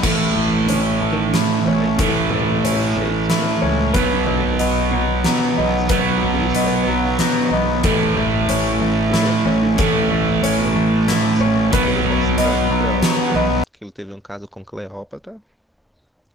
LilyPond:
<<
  \new Staff \with { instrumentName = "Felt piano" } { \time 3/4 \key a \lydian \tempo 4 = 92 a'4 cis''4 r8 cis''8 | a'4 cis''4 r8 cis''8 | b'4 dis''4 r8 dis''8 | b'4 dis''4 r8 dis''8 |
a'4 cis''4 r8 cis''8 | a'4 cis''4 r8 cis''8 | b'4 dis''4 r8 dis''8 | }
  \new Staff \with { instrumentName = "Clean electric guitar" } { \time 3/4 \key a \lydian a,8 a8 cis'8 a8 e'8 cis'8 | a,8 a8 cis'8 a8 e'8 cis'8 | b,8 fis8 b8 fis8 dis'8 b8 | b,8 fis8 b8 fis8 dis'8 b8 |
a,8 a8 cis'8 a8 e'8 cis'8 | a,8 a8 cis'8 a8 e'8 cis'8 | b,8 fis8 b8 fis8 dis'8 b8 | }
  \new Staff \with { instrumentName = "Distorted electric guitar" } { \clef bass \time 3/4 \key a \lydian <a, e a>2. | <a, e a>2. | <b, fis b>2. | <b, fis b>2. |
<a, e a>2. | <a, e a>2. | <b, fis b>2. | }
  \new Staff \with { instrumentName = "Picked electric bass" } { \clef bass \time 3/4 \key a \lydian a,,8 a,,8 a,,8 a,,8 a,8 a,,8 | a,,8 a,,8 a,,8 a,,8 a,8 cis,8 | b,,8 b,,8 b,,8 b,,8 b,8 b,,8 | b,,8 b,,8 b,,8 b,,8 b,8 b,,8 |
a,,8 a,,8 a,,8 a,,8 a,8 a,,8 | a,,8 a,,8 a,,8 a,,8 a,8 a,,8 | b,,8 b,,8 b,,8 b,,8 b,8 b,,8 | }
  \new DrumStaff \with { instrumentName = "Drums" } \drummode { \time 3/4 <cymc bd>4 hh4 <hh sn>4 | <hh bd>4 hh4 <hh sn>4 | <hh bd>4 hh4 <hh sn>4 | <hh bd>4 hh4 <hh sn>4 |
<hh bd>4 hh4 <hh sn>4 | <hh bd>4 hh4 <hh sn>4 | <hh bd>4 hh4 <hh sn>4 | }
>>